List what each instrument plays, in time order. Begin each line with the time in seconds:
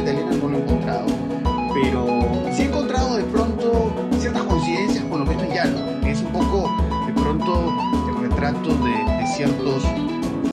Already playing: upright bass E1, clean electric guitar E2 B2 G#4, steel-string acoustic guitar E2 B2 E3 G#3 B3 E4
0.14 upright bass G#1, clean electric guitar E2 B2, steel-string acoustic guitar E3 G#3 B3 E4, honky-tonk piano B4 E5 B5, snare
0.30 upright bass G#1, clean electric guitar E2 C#3, steel-string acoustic guitar E3 G#3 B3 E4, honky-tonk piano B4 E5 F#5, snare, hi-hat pedal
0.53 clean electric guitar E2 C#3, steel-string acoustic guitar E3 G#3 B3 E4, honky-tonk piano B4 E5 F#5, muted upright bass stroke, snare
0.69 upright bass A1, steel-string acoustic guitar E2 B2 E3 G#3 B3 E4, clean electric guitar E2 B2, honky-tonk piano B4 E5 G#5, kick, snare
0.80 snare
0.91 clean electric guitar E2 B2, steel-string acoustic guitar E3 G#3 B3 E4, honky-tonk piano B4 E5 G#5, muted upright bass stroke, snare
1.07 upright bass G#1, clean electric guitar E2 C#3, steel-string acoustic guitar E3 G#3 B3 E4, honky-tonk piano B4 E5 G#5, snare, hi-hat pedal
1.29 clean electric guitar E2 C#3, steel-string acoustic guitar E3 G#3 B3 E4, honky-tonk piano B4 E5 G#5, muted upright bass stroke, snare
1.45 upright bass B1, clean electric guitar B2 F#3 B5, steel-string acoustic guitar B2 D#3 A3 B3 F#4, honky-tonk piano B4 D#5 F#5, kick, snare
1.58 clean electric guitar G#5
1.67 upright bass D#2, clean electric guitar B2 F#3 B5, steel-string acoustic guitar A3 B3 F#4, honky-tonk piano B4 D#5 F#5, snare
1.83 upright bass D#2, clean electric guitar B2 G#3 G#5, steel-string acoustic guitar D#3 A3 B3 F#4, honky-tonk piano B4 D#5 A5, snare, hi-hat pedal
1.96 clean electric guitar F#5
2.05 clean electric guitar B2 G#3 G#5, steel-string acoustic guitar A3 B3 F#4, honky-tonk piano B4 D#5 G#5, snare
2.21 upright bass E2, clean electric guitar B2 F#3 F#5, steel-string acoustic guitar B2 D#3 A3 B3 F#4, honky-tonk piano B4 D#5 G#5, kick, snare
2.32 clean electric guitar C#5, snare
2.43 clean electric guitar B2 F#3, steel-string acoustic guitar A3 B3 F#4, honky-tonk piano B4 D#5 F#5, muted upright bass stroke, snare
2.47 clean electric guitar F#5
2.59 upright bass D#2, clean electric guitar B2 G#3 C#5, steel-string acoustic guitar D#3 A3 B3 F#4, honky-tonk piano B4 D#5 F#5, snare, hi-hat pedal
2.72 clean electric guitar B4
2.81 clean electric guitar B2 G#3, steel-string acoustic guitar A3 B3 F#4, honky-tonk piano B4 D#5 F#5, snare
2.97 steel-string acoustic guitar B2 D#3 A3 B3 F#4, clean electric guitar B2 F#3, honky-tonk piano B4 D#5 F#5, kick, snare
3.19 upright bass D#2, clean electric guitar B2 F#3, steel-string acoustic guitar A3 B3 F#4, honky-tonk piano B4 D#5 A5, snare
3.28 snare
3.35 upright bass D#2, clean electric guitar B2 G#3, steel-string acoustic guitar D#3 A3 B3 F#4, honky-tonk piano B4 D#5 F#5, snare, hi-hat pedal
3.57 clean electric guitar B2 G#3, steel-string acoustic guitar A3 B3 F#4, honky-tonk piano B4 D#5 F#5, snare
3.73 upright bass E2, clean electric guitar B2 F#3, steel-string acoustic guitar B2 D#3 A3 B3 F#4, honky-tonk piano B4 D#5 A5, kick, snare
3.84 snare
3.96 clean electric guitar B2 F#3, steel-string acoustic guitar A3 B3 F#4, honky-tonk piano B4 D#5 E5 A5, muted upright bass stroke, snare
4.04 honky-tonk piano F#5
4.11 upright bass D#2, clean electric guitar B2 G#3, steel-string acoustic guitar D#3 A3 B3 F#4, honky-tonk piano B4 D#5 F#5 A5, snare, hi-hat pedal
4.33 clean electric guitar B2 G#3, steel-string acoustic guitar A3 B3 F#4, honky-tonk piano B4 D#5 F#5 C#6, snare
4.49 upright bass E1, clean electric guitar E2 B2 B5, steel-string acoustic guitar E2 B2 E3 G#3 B3 E4, honky-tonk piano B4 E5 G#5, kick, snare
4.63 clean electric guitar G#5
4.71 upright bass G#1, clean electric guitar E2 B2, steel-string acoustic guitar E3 G#3 B3 E4, honky-tonk piano B4 E5 G#5, snare
4.76 clean electric guitar B5, snare
4.87 upright bass G#1, clean electric guitar E2 C#3 G#5, steel-string acoustic guitar E3 G#3 B3 E4, honky-tonk piano B4 E5 G#5, snare, hi-hat pedal
5.01 clean electric guitar F#5
5.10 clean electric guitar E2 C#3 G#5, steel-string acoustic guitar E3 G#3 B3 E4, honky-tonk piano B4 E5 F#5, muted upright bass stroke, snare
5.26 upright bass A1, clean electric guitar E2 B2 F#5, steel-string acoustic guitar E2 B2 E3 G#3 B3 E4, honky-tonk piano B4 E5 B5, kick, snare
5.38 clean electric guitar C#5, snare
5.48 clean electric guitar E2 B2 F#5, steel-string acoustic guitar E3 G#3 B3 E4, honky-tonk piano B4 E5 G#5, muted upright bass stroke, snare
5.64 upright bass G#1, clean electric guitar E2 C#3 C#5, steel-string acoustic guitar E3 G#3 B3 E4, honky-tonk piano B4 E5 F#5, snare, hi-hat pedal
5.76 clean electric guitar E5
5.86 clean electric guitar E2 C#3, steel-string acoustic guitar E3 G#3 B3 E4, honky-tonk piano B4 E5 F#5, muted upright bass stroke, snare
6.02 upright bass A1, steel-string acoustic guitar A2 E3 A3 C#4 E4, clean electric guitar A2 E3, honky-tonk piano C#5 E5 A5, kick, snare
6.24 upright bass C#2, clean electric guitar A2 E3, steel-string acoustic guitar A3 C#4 E4, honky-tonk piano C#5 E5 A5, snare
6.33 snare
6.40 upright bass C#2, clean electric guitar A2 F#3 B5, steel-string acoustic guitar E3 A3 C#4 E4, honky-tonk piano C#5 E5 A5, snare, hi-hat pedal
6.62 clean electric guitar A2 F#3 B5, steel-string acoustic guitar A3 C#4 E4, honky-tonk piano C#5 E5 A5, snare
6.78 upright bass C#2, steel-string acoustic guitar A2 E3 A3 C#4 E4, clean electric guitar A2 E3, honky-tonk piano C#5 E5 A5, kick, snare
6.90 clean electric guitar B5, snare
7.00 clean electric guitar A2 E3, steel-string acoustic guitar A3 C#4 E4, honky-tonk piano C#5 E5 A5, muted upright bass stroke, snare
7.16 upright bass C#2, clean electric guitar A2 F#3 B5, steel-string acoustic guitar E3 A3 C#4 E4, honky-tonk piano C#5 E5 A5, snare, hi-hat pedal
7.38 clean electric guitar A2 F#3 B5, steel-string acoustic guitar A3 C#4 E4, honky-tonk piano C#5 E5 G#5, snare
7.54 upright bass B1, steel-string acoustic guitar B2 D#3 A3 B3 F#4, clean electric guitar B2 F#3, honky-tonk piano D#5 F#5 B5, kick, snare
7.67 clean electric guitar B5
7.77 upright bass D#2, clean electric guitar B2 F#3 B5, steel-string acoustic guitar A3 B3 F#4, honky-tonk piano D#5 F#5 B5, snare
7.92 upright bass D#2, clean electric guitar B2 G#3, steel-string acoustic guitar D#3 A3 B3 F#4, honky-tonk piano D#5 F#5 C#6, snare, hi-hat pedal
8.14 clean electric guitar B2 G#3, steel-string acoustic guitar A3 B3 F#4, honky-tonk piano D#5 F#5 C#6, snare
8.31 upright bass E2, steel-string acoustic guitar B2 D#3 A3 B3 F#4, clean electric guitar B2 F#3, honky-tonk piano D#5 F#5 B5, kick, snare
8.42 snare
8.53 clean electric guitar B2 F#3, steel-string acoustic guitar A3 B3 F#4, honky-tonk piano D#5 F#5 B5, snare
8.69 upright bass D#2, clean electric guitar B2 G#3, steel-string acoustic guitar D#3 A3 B3 F#4, honky-tonk piano D#5 F#5 B5, snare, hi-hat pedal
8.82 clean electric guitar B5
8.91 clean electric guitar B2 G#3, steel-string acoustic guitar A3 B3 F#4, honky-tonk piano D#5 F#5 B5, snare
8.95 clean electric guitar A5
9.06 upright bass E1, steel-string acoustic guitar E2 B2 E3 G#3 B3 E4, clean electric guitar E2 B2 E5, honky-tonk piano E5 G#5 B5, kick, snare
9.22 clean electric guitar G5
9.29 upright bass G#1, clean electric guitar E2 B2 D5, steel-string acoustic guitar E3 G#3 B3 E4, honky-tonk piano E5 G#5 B5, snare
9.45 upright bass G#1, clean electric guitar E2 C#3 B4, steel-string acoustic guitar E3 G#3 B3 E4, honky-tonk piano E5 G#5 C#6, snare, hi-hat pedal
9.59 clean electric guitar G4
9.67 clean electric guitar E2 C#3, steel-string acoustic guitar E3 G#3 B3 E4, honky-tonk piano E5 G#5 C#6, muted upright bass stroke, snare
9.71 clean electric guitar B4
9.83 upright bass A1, steel-string acoustic guitar E2 B2 E3 G#3 B3 E4, clean electric guitar E2 B2 E4, honky-tonk piano E5 G#5 B5, kick, snare
9.95 clean electric guitar D4, snare
10.06 clean electric guitar E2 B2 E4, steel-string acoustic guitar E3 G#3 B3 E4, honky-tonk piano E5 G#5 B5, muted upright bass stroke, snare
10.22 upright bass G#1, clean electric guitar E2 C#3, steel-string acoustic guitar E3 G#3 B3 E4, honky-tonk piano E5 G#5 C#6, snare, hi-hat pedal
10.44 clean electric guitar E2 C#3, steel-string acoustic guitar E3 G#3 B3 E4, honky-tonk piano E5 G#5 C#6, muted upright bass stroke, snare